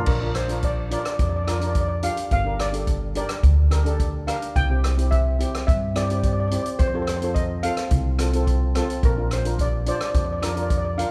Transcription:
0.06 A#1 A#4, kick, crash
0.21 D4 F4 A#4
0.35 C5, cross-stick, closed hi-hat
0.48 D4 F4 A#4, closed hi-hat
0.63 D5, kick, closed hi-hat
0.90 D4 F4 A#4 D5, closed hi-hat
0.99 D5
1.05 D5, cross-stick, closed hi-hat
1.14 D5
1.19 F2 D5, kick, closed hi-hat
1.29 D5
1.36 D5
1.45 D4 F4 A#4 D5, cross-stick, closed hi-hat
1.51 D5
1.60 D4 F4 A#4 D5, closed hi-hat
1.67 D5
1.73 D5, kick, closed hi-hat
1.81 D5
1.89 D5
2.03 D4 F4 G4 F5, closed hi-hat
2.17 closed hi-hat
2.31 G1 F5, kick, closed hi-hat
2.45 D4 G4 A#4
2.60 D5, cross-stick, closed hi-hat
2.73 D4 G4 A4, closed hi-hat
2.87 kick, closed hi-hat
3.15 D4 G4 A#4 D5, closed hi-hat
3.29 cross-stick, closed hi-hat
3.43 D2, kick, closed hi-hat
3.71 D4 G4 A#4, cross-stick, closed hi-hat
3.85 D4 G4 A4, closed hi-hat
4.00 kick, closed hi-hat
4.27 D4 G4 A#4 F5, cross-stick, closed hi-hat
4.42 closed hi-hat
4.56 C2 G5, kick, closed hi-hat
4.70 C4 E4 G4
4.84 cross-stick, closed hi-hat
4.97 C4 E4 G4, closed hi-hat
5.11 E5, kick, closed hi-hat
5.39 C4 E4 G4, closed hi-hat
5.55 cross-stick, closed hi-hat
5.67 G2 E5, kick, closed hi-hat
5.95 C4 E4 G4 D5, cross-stick, closed hi-hat
6.02 D5
6.09 C4 E4 G4 D5, closed hi-hat
6.18 D5
6.23 D5, kick, closed hi-hat
6.33 D5
6.40 D5
6.48 C4 D5, closed hi-hat
6.52 E4 G4 D5
6.63 D5, closed hi-hat
6.79 F2 C5, kick, closed hi-hat
6.88 C5
6.94 C4 F4 A4 C5
7.02 C5
7.07 C5, cross-stick, closed hi-hat
7.17 C5
7.22 C4 F4 A4 C5, closed hi-hat
7.35 D#5, kick, closed hi-hat
7.63 C4 F4 A4 F5, closed hi-hat
7.77 cross-stick, closed hi-hat
7.91 C2, kick, closed hi-hat
8.19 C4 F4 A4, cross-stick, closed hi-hat
8.33 C4 F4 A4, closed hi-hat
8.47 kick, closed hi-hat
8.75 C4 F4 A4, cross-stick, closed hi-hat
8.90 closed hi-hat
9.03 A#1 A#4, kick, closed hi-hat
9.17 D4 F4 A#4
9.31 C5, cross-stick, closed hi-hat
9.45 D4 F4 A#4, closed hi-hat
9.59 D5, kick, closed hi-hat
9.86 D4 F4 C5 D5, closed hi-hat
9.95 D5
10.01 D5, cross-stick, closed hi-hat
10.11 F2 D5, kick, closed hi-hat
10.18 D5
10.26 D5
10.32 D5
10.40 D4 F4 A#4 D5, cross-stick, closed hi-hat
10.48 D5
10.55 D4 F4 A#4 D5, closed hi-hat
10.63 D5
10.70 D5, kick, closed hi-hat
10.78 D5
10.85 D5
10.97 D4 F4 A#4 F5, closed hi-hat

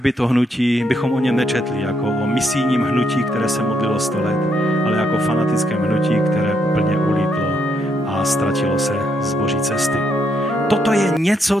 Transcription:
0.78 C#3 A#4
1.20 G#3 F4 G#4
1.63 C#3
2.03 G#3 F4 F5
2.46 C#3 D#5
2.88 G#3 F4
3.29 C#3 C#5
3.70 G#3 F4
4.10 D#3 F#3 F#4 C5
4.51 F#3 F#4 D#5
4.93 D#3
5.30 F#3 F#4 C#5
5.71 D#3 C5
6.09 F#3 F#4
6.52 D#3
6.92 F#3 F#4 C#5
7.32 C#3 D#5
7.70 G#3 F4
8.12 C#3 C#5
8.51 G#3 F4 C5
8.92 C#3 C#5
9.30 G#3 F4
9.70 C#3 D#5
10.09 G#3 F4 C#5
10.48 D3 A#3 G#4 F5
10.87 A#3 G#4

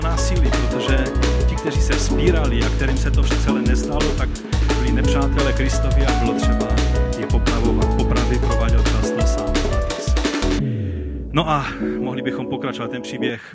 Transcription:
Already playing: A3 C#4 E4 A4 B4 G#5
0.01 A1, cross-stick, closed hi-hat
0.11 snare
0.17 A1 C#5, closed hi-hat, high bongo
0.28 closed hi-hat
0.36 kick, closed hi-hat
0.45 snare, high bongo
0.52 D#5, snare, closed hi-hat
0.70 A3 C#4 D#4 F#4 B4, closed hi-hat
0.80 high bongo
0.86 A3 C#4 D#4 C#5, kick, closed hi-hat
0.90 F#4 B4
0.98 closed hi-hat
1.06 closed hi-hat, high bongo
1.15 B1, closed hi-hat
1.21 B4, snare, closed hi-hat
1.40 B1, kick, closed hi-hat, high bongo
1.56 A4, closed hi-hat
1.67 high bongo
1.75 F#1, kick, closed hi-hat
1.93 snare, closed hi-hat
2.01 closed hi-hat, high bongo
2.09 A3 C#4 D#4 F#4 A4, closed hi-hat
2.25 A1 A3 C#4 E4, kick, closed hi-hat, high bongo
2.29 G#4 B4
2.36 closed hi-hat
2.45 closed hi-hat
2.54 A1
2.62 snare, closed hi-hat, high bongo
2.79 A1, cross-stick, closed hi-hat
2.88 snare, high bongo
2.97 A1, closed hi-hat
3.06 closed hi-hat
3.14 kick, closed hi-hat
3.23 snare, high bongo
3.31 snare, closed hi-hat
3.47 A3 D4 E4 F#4 B4, closed hi-hat, high bongo
3.63 A3 D4 E4, kick, closed hi-hat
3.67 F#4 B4
3.75 closed hi-hat
3.83 closed hi-hat, high bongo
3.92 D1, closed hi-hat
4.01 snare, closed hi-hat
4.09 high bongo
4.18 D1, kick, closed hi-hat
4.35 closed hi-hat
4.44 high bongo
4.53 A1, kick, snare, closed hi-hat
4.62 snare
4.68 A4, snare, closed hi-hat, high bongo
4.79 closed hi-hat
4.86 A3 D4 E4 F#4 A4, closed hi-hat
5.02 A1 A3 C#4 E4 B4, kick, closed hi-hat
5.06 G#4 B4
5.14 closed hi-hat, high bongo
5.22 closed hi-hat
5.31 A1
5.38 C#5, snare, closed hi-hat, high bongo
5.57 A1, cross-stick, closed hi-hat
5.66 snare
5.72 A1 E5, closed hi-hat, high bongo
5.83 closed hi-hat
5.91 kick, closed hi-hat
6.00 snare, high bongo
6.07 F#5, snare, closed hi-hat
6.24 A3 C#4 D#4 F#4 B4, closed hi-hat
6.36 high bongo
6.40 A3 C#4 D#4 D#5, kick, closed hi-hat
6.45 F#4 B4
6.52 closed hi-hat
6.60 closed hi-hat, high bongo
6.70 B1, closed hi-hat
6.78 snare, closed hi-hat
6.94 B1 B4, kick, closed hi-hat, high bongo
7.13 closed hi-hat
7.23 high bongo
7.30 F#1, kick, closed hi-hat
7.47 snare, closed hi-hat
7.57 closed hi-hat, high bongo
7.63 A3 C#4 D#4 F#4 A4, closed hi-hat
7.79 A1 A3 C#4 E4 A4, kick, closed hi-hat, high bongo
7.83 B4 G#5
7.91 closed hi-hat
7.99 closed hi-hat
8.08 A1
8.17 snare, closed hi-hat, high bongo
8.34 A1, cross-stick, closed hi-hat
8.42 snare, high bongo
8.50 A1 C#5, closed hi-hat
8.60 closed hi-hat
8.69 kick, closed hi-hat
8.78 snare, high bongo
8.86 snare, closed hi-hat
9.02 A3 D4 E4 F#4 B4, closed hi-hat, high bongo
9.18 A3 D4 E4 E5, kick, closed hi-hat
9.22 F#4 B4
9.30 closed hi-hat
9.38 closed hi-hat, high bongo
9.47 D1, closed hi-hat
9.55 snare, closed hi-hat
9.64 closed hi-hat, high bongo
9.71 D1 D5, kick, closed hi-hat
9.82 closed hi-hat
9.90 snare, closed hi-hat
9.98 closed hi-hat, high bongo
10.07 kick, closed hi-hat
10.16 snare, closed hi-hat
10.25 snare, closed hi-hat, high bongo
10.34 snare, closed hi-hat
10.41 E1 G#3 D4 E4 F#4 B4, snare, closed hi-hat
10.51 G#1, snare
10.57 A3 C#4 G#4 B4, sub drop
10.61 G#4 B4
11.80 A3 C#4 D#4 F#4 B4
11.96 A3 C#4 D#4
12.00 F#4 B4
13.19 A3 C#4 D#4 F#4 A4

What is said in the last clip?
násilí, protože ti, kteří se vzpírali a kterým se to celé nezdalo, tak byli nepřátelé Kristovi a bylo třeba je popravovat. Popravy prováděl často sám Matis. No a mohli bychom pokračovat. Ten příběh